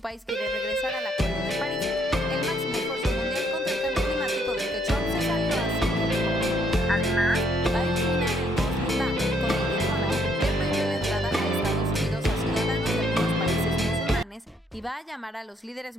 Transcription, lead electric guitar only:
0.29 0.91 C5 medium
0.89 1.17 D5 medium
1.23 1.50 E5 medium
1.50 2.14 D5 medium
2.13 2.43 C5 medium
2.43 3.04 A4 medium
3.04 3.92 C5 medium
3.95 4.37 C5 medium
4.37 4.53 B4 medium
4.58 4.88 D5 medium
4.89 5.18 E5 medium
5.19 5.48 D5 medium
5.51 6.14 E5 medium
6.10 6.41 C5 medium
6.42 6.99 C5 medium
7.04 7.35 E5 medium
7.36 7.66 D5 medium
7.66 8.30 C5 medium
8.89 9.17 A4 medium
9.18 9.32 B4 medium
9.33 9.80 C5 medium
9.78 10.07 E5 medium
10.10 10.24 C5 medium
10.25 10.40 C5 medium
10.40 11.59 D5 medium
12.56 12.84 A4 medium
12.88 13.02 B4 medium
13.02 13.48 C5 medium
13.48 14.08 E5 medium
14.08 14.23 F5 medium

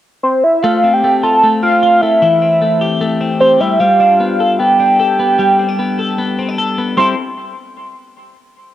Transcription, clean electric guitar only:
0.64 1.04 A3 medium
0.84 1.62 C4 medium
1.04 1.43 A3 medium
1.23 1.82 F4 medium
1.43 2.02 A3 medium
1.63 2.26 C4 medium
1.83 2.26 F4 medium
2.03 2.61 A3 medium
2.22 3.60 E3 medium
2.42 3.20 C4 medium
2.62 3.01 A3 medium
2.81 3.40 G4 medium
3.01 3.83 A3 medium
3.21 3.65 C4 medium
3.41 4.40 G4 medium
3.61 3.80 G3 medium
3.80 5.39 G3 medium
4.00 4.79 D4 medium
4.20 4.59 B3 medium
4.40 4.99 A4 medium
4.60 5.18 B3 medium
4.80 5.59 D4 medium
5.00 5.99 A4 medium
5.19 5.78 B3 medium
5.39 6.97 G3 medium
5.59 5.69 C4 medium
5.69 6.38 D4 medium
5.79 6.17 B3 medium
5.99 6.58 A4 medium
6.18 6.77 B3 medium
6.39 6.48 C4 medium
6.48 6.99 D4 medium
6.58 6.99 A4 medium
6.78 6.98 B3 medium
6.97 7.13 G3 medium
6.97 7.14 C4 medium
6.97 7.14 E4 medium
6.97 7.15 A4 medium

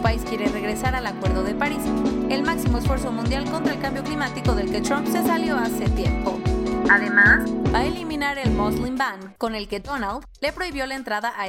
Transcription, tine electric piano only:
0.00 1.25 A3 loud
0.00 1.25 B3 medium
0.00 1.27 E4 medium
0.00 1.26 F#4 loud
1.25 1.81 A3 medium
1.25 1.81 B3 medium
1.25 1.81 D4 medium
1.25 1.82 F#4 loud
1.86 2.02 A3 loud
1.86 2.02 B3 medium
1.86 2.02 D4 medium
1.86 2.02 F#4 loud
4.45 5.01 A3 medium
4.45 5.01 B3 medium
4.45 5.01 E4 medium
4.45 5.02 F#4 loud
5.06 5.22 A3 loud
5.06 5.22 B3 medium
5.06 5.22 E4 medium
5.06 5.22 F#4 loud
6.45 7.21 A3 loud
6.45 7.21 B3 medium
6.45 7.21 E4 medium
6.45 7.21 F#4 loud
7.25 7.42 A3 loud
7.25 7.42 B3 medium
7.25 7.43 E4 medium
7.25 7.43 F#4 loud
7.63 7.87 A3 medium
7.63 7.88 B3 medium
7.63 7.89 E4 medium
7.68 7.90 F#4 medium
8.43 8.74 A3 medium
8.43 8.75 B3 medium
8.43 8.76 E4 medium
8.48 8.77 F#4 medium

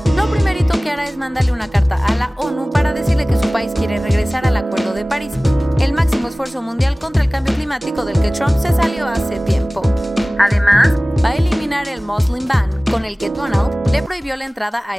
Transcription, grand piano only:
0.05 2.26 E3 medium
0.05 2.26 B3 medium
0.05 2.27 C#4 medium
0.05 2.27 D#4 loud
2.41 2.73 E3 medium
2.41 2.74 B3 medium
2.41 2.74 C#4 medium
2.41 2.74 D#4 medium
2.75 3.25 G#3 medium
2.75 3.25 B3 medium
2.75 3.26 C#4 medium
2.75 3.26 E4 loud
3.29 3.73 G#3 medium
3.29 3.73 B3 medium
3.29 3.74 C#4 medium
3.29 3.74 E4 medium
3.75 4.26 G#3 loud
3.75 4.26 B3 medium
3.75 4.26 C#4 medium
3.75 4.27 E4 loud
4.42 5.38 G#3 loud
4.42 5.38 B3 medium
4.42 5.39 C#4 medium
4.42 5.39 E4 loud
5.43 7.65 E3 medium
5.43 7.65 B3 medium
5.43 7.66 C#4 medium
5.43 7.66 D#4 loud
7.81 8.13 E3 medium
7.81 8.13 B3 medium
7.81 8.13 C#4 medium
7.81 8.14 D#4 medium
8.15 8.64 G#3 medium
8.15 8.65 B3 medium
8.15 8.65 C#4 medium
8.15 8.65 E4 loud
8.68 9.12 G#3 medium
8.68 9.13 B3 medium
8.68 9.13 C#4 medium
8.68 9.13 E4 medium
9.15 9.65 G#3 loud
9.15 9.65 B3 medium
9.15 9.66 C#4 medium
9.15 9.66 E4 loud
9.81 10.77 G#3 medium
9.81 10.78 B3 medium
9.81 10.78 C#4 medium
9.81 10.78 E4 loud
10.83 13.04 E3 medium
10.83 13.05 B3 medium
10.83 13.05 C#4 medium
10.83 13.05 D#4 loud
13.20 13.52 E3 medium
13.20 13.52 B3 medium
13.20 13.53 C#4 medium
13.20 13.53 D#4 medium
13.53 14.03 G#3 medium
13.53 14.04 B3 medium
13.53 14.04 C#4 medium
13.53 14.05 E4 loud

